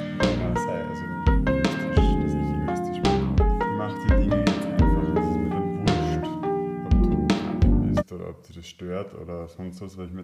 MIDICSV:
0, 0, Header, 1, 5, 480
1, 0, Start_track
1, 0, Tempo, 705882
1, 1582, Time_signature, 4, 2, 24, 8
1, 5462, End_track
2, 0, Start_track
2, 0, Title_t, "Felt piano"
2, 0, Program_c, 0, 0
2, 0, Note_on_c, 0, 74, 109
2, 137, Note_on_c, 0, 72, 99
2, 159, Note_off_c, 0, 74, 0
2, 192, Note_off_c, 0, 72, 0
2, 377, Note_on_c, 0, 70, 93
2, 832, Note_off_c, 0, 70, 0
2, 865, Note_on_c, 0, 70, 99
2, 899, Note_off_c, 0, 70, 0
2, 997, Note_on_c, 0, 72, 106
2, 1318, Note_off_c, 0, 72, 0
2, 1341, Note_on_c, 0, 68, 104
2, 1822, Note_on_c, 0, 65, 92
2, 1836, Note_off_c, 0, 68, 0
2, 2069, Note_off_c, 0, 65, 0
2, 2072, Note_on_c, 0, 67, 100
2, 2125, Note_off_c, 0, 67, 0
2, 2311, Note_on_c, 0, 68, 85
2, 2446, Note_off_c, 0, 68, 0
2, 2452, Note_on_c, 0, 70, 99
2, 2793, Note_on_c, 0, 72, 93
2, 2799, Note_off_c, 0, 70, 0
2, 2827, Note_off_c, 0, 72, 0
2, 2932, Note_on_c, 0, 74, 102
2, 3275, Note_on_c, 0, 70, 90
2, 3279, Note_off_c, 0, 74, 0
2, 3510, Note_on_c, 0, 68, 99
2, 3515, Note_off_c, 0, 70, 0
2, 3747, Note_on_c, 0, 67, 85
2, 3753, Note_off_c, 0, 68, 0
2, 3992, Note_off_c, 0, 67, 0
2, 3993, Note_on_c, 0, 65, 90
2, 4233, Note_on_c, 0, 63, 78
2, 4235, Note_off_c, 0, 65, 0
2, 4367, Note_off_c, 0, 63, 0
2, 4373, Note_on_c, 0, 67, 85
2, 5162, Note_off_c, 0, 67, 0
2, 5420, Note_on_c, 0, 74, 111
2, 5462, Note_off_c, 0, 74, 0
2, 5462, End_track
3, 0, Start_track
3, 0, Title_t, "Synth keys"
3, 0, Program_c, 1, 88
3, 0, Control_c, 1, 64, 127
3, 0, Note_on_c, 1, 51, 70
3, 0, Note_on_c, 1, 55, 65
3, 0, Note_on_c, 1, 58, 70
3, 0, Note_on_c, 1, 62, 72
3, 335, Note_off_c, 1, 51, 0
3, 340, Note_off_c, 1, 55, 0
3, 342, Note_off_c, 1, 58, 0
3, 347, Note_off_c, 1, 62, 0
3, 852, Note_on_c, 1, 51, 79
3, 861, Note_on_c, 1, 55, 70
3, 864, Note_on_c, 1, 58, 73
3, 872, Note_on_c, 1, 60, 81
3, 1323, Note_on_c, 1, 53, 81
3, 1328, Note_off_c, 1, 60, 0
3, 1328, Note_on_c, 1, 56, 69
3, 1336, Note_on_c, 1, 60, 67
3, 1337, Note_off_c, 1, 51, 0
3, 1341, Note_off_c, 1, 55, 0
3, 1343, Note_off_c, 1, 58, 0
3, 1343, Note_on_c, 1, 62, 79
3, 1351, Control_c, 1, 64, 0
3, 1488, Control_c, 1, 64, 127
3, 2107, Note_off_c, 1, 53, 0
3, 2109, Note_off_c, 1, 56, 0
3, 2113, Note_off_c, 1, 60, 0
3, 2117, Note_off_c, 1, 62, 0
3, 2776, Note_on_c, 1, 53, 79
3, 2781, Note_on_c, 1, 56, 69
3, 2785, Note_on_c, 1, 60, 66
3, 2795, Note_on_c, 1, 61, 64
3, 2838, Note_off_c, 1, 61, 0
3, 2841, Note_on_c, 1, 62, 82
3, 3235, Note_off_c, 1, 53, 0
3, 3243, Note_on_c, 1, 53, 83
3, 3253, Note_on_c, 1, 51, 70
3, 3254, Note_off_c, 1, 60, 0
3, 3258, Note_on_c, 1, 58, 71
3, 3262, Note_off_c, 1, 56, 0
3, 3263, Note_on_c, 1, 60, 67
3, 3271, Control_c, 1, 64, 0
3, 3291, Note_off_c, 1, 62, 0
3, 3308, Note_on_c, 1, 62, 92
3, 3312, Note_off_c, 1, 60, 0
3, 3386, Control_c, 1, 64, 127
3, 4027, Note_off_c, 1, 53, 0
3, 4032, Note_off_c, 1, 51, 0
3, 4034, Note_off_c, 1, 58, 0
3, 4059, Note_off_c, 1, 62, 0
3, 4695, Note_on_c, 1, 53, 81
3, 4701, Note_on_c, 1, 55, 78
3, 4709, Note_on_c, 1, 58, 69
3, 4716, Note_on_c, 1, 63, 65
3, 4759, Note_off_c, 1, 63, 0
3, 4762, Note_on_c, 1, 65, 78
3, 5172, Note_off_c, 1, 53, 0
3, 5180, Note_on_c, 1, 53, 96
3, 5182, Note_off_c, 1, 55, 0
3, 5186, Note_off_c, 1, 58, 0
3, 5189, Note_on_c, 1, 55, 91
3, 5190, Control_c, 1, 64, 0
3, 5195, Note_on_c, 1, 58, 92
3, 5198, Note_on_c, 1, 61, 84
3, 5212, Note_off_c, 1, 65, 0
3, 5240, Note_off_c, 1, 61, 0
3, 5245, Note_on_c, 1, 62, 104
3, 5306, Control_c, 1, 64, 127
3, 5462, Note_off_c, 1, 53, 0
3, 5462, Note_off_c, 1, 55, 0
3, 5462, Note_off_c, 1, 58, 0
3, 5462, Note_off_c, 1, 62, 0
3, 5462, End_track
4, 0, Start_track
4, 0, Title_t, "Fretless electric bass"
4, 0, Program_c, 2, 35
4, 146, Note_on_c, 2, 34, 94
4, 364, Note_off_c, 2, 34, 0
4, 1001, Note_on_c, 2, 36, 84
4, 1095, Note_off_c, 2, 36, 0
4, 1339, Note_on_c, 2, 38, 100
4, 1793, Note_off_c, 2, 38, 0
4, 2063, Note_on_c, 2, 36, 92
4, 2282, Note_off_c, 2, 36, 0
4, 2913, Note_on_c, 2, 34, 85
4, 3011, Note_off_c, 2, 34, 0
4, 3261, Note_on_c, 2, 39, 105
4, 3714, Note_off_c, 2, 39, 0
4, 3985, Note_on_c, 2, 39, 94
4, 4203, Note_off_c, 2, 39, 0
4, 4840, Note_on_c, 2, 38, 92
4, 4934, Note_off_c, 2, 38, 0
4, 5185, Note_on_c, 2, 31, 93
4, 5462, Note_off_c, 2, 31, 0
4, 5462, End_track
5, 0, Start_track
5, 0, Title_t, "Drums"
5, 158, Note_on_c, 9, 38, 112
5, 226, Note_off_c, 9, 38, 0
5, 861, Note_on_c, 9, 36, 77
5, 929, Note_off_c, 9, 36, 0
5, 1119, Note_on_c, 9, 38, 107
5, 1187, Note_off_c, 9, 38, 0
5, 1338, Note_on_c, 9, 36, 109
5, 1406, Note_off_c, 9, 36, 0
5, 2074, Note_on_c, 9, 38, 112
5, 2142, Note_off_c, 9, 38, 0
5, 2297, Note_on_c, 9, 36, 85
5, 2365, Note_off_c, 9, 36, 0
5, 2780, Note_on_c, 9, 36, 80
5, 2848, Note_off_c, 9, 36, 0
5, 3039, Note_on_c, 9, 38, 109
5, 3107, Note_off_c, 9, 38, 0
5, 3259, Note_on_c, 9, 36, 101
5, 3327, Note_off_c, 9, 36, 0
5, 3996, Note_on_c, 9, 38, 117
5, 4064, Note_off_c, 9, 38, 0
5, 4701, Note_on_c, 9, 36, 79
5, 4769, Note_off_c, 9, 36, 0
5, 4962, Note_on_c, 9, 38, 114
5, 5030, Note_off_c, 9, 38, 0
5, 5182, Note_on_c, 9, 36, 99
5, 5250, Note_off_c, 9, 36, 0
5, 5462, End_track
0, 0, End_of_file